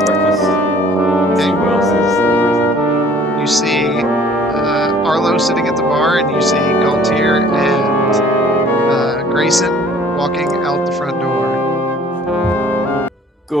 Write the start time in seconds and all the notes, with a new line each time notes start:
Already playing: G2 D#5
0.07 D#4
0.37 F#2 D4 D5
0.68 F#2
0.97 D4 A4
1.26 A3
1.56 G2 A#3 A#4
1.86 D#4
2.15 A#2 D4
2.75 D3 D4 F#4 A4
3.05 A3
3.35 D3
3.64 C3
3.94 A#2 A#3 G4 D5
4.02 C5
4.07 D5
4.53 A2 D4 G4 D5
4.82 G2
5.12 A2 C4 A4 C5
5.42 D#2
5.73 C4 G4
6.30 F#2 A3 F#4 D5
6.62 A3
6.90 A2 F#3 D5
7.19 F#3
7.48 C#3 F3 G#4 C#5
7.77 G#2 C3
8.07 G#2 D#5
8.36 F2
8.66 A#2 C#3 A#4 C#5
8.96 F4
9.25 A#2 F3 C#4 A#4
9.56 D#2
9.85 F2 F3 F4 C5
9.91 C#5
9.98 C5
10.45 G3
10.76 F3
11.06 C3 E3 G4 C5
11.35 G3
11.64 E3
11.96 F3
12.24 G#2 F3 C5
12.56 C3
12.86 C#3 F5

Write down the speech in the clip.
breakfast and Okay. see who else has, has risen. You see uh, Arlo sitting at the bar, and you see Galtier and uh, Grayson walking out the front door. Go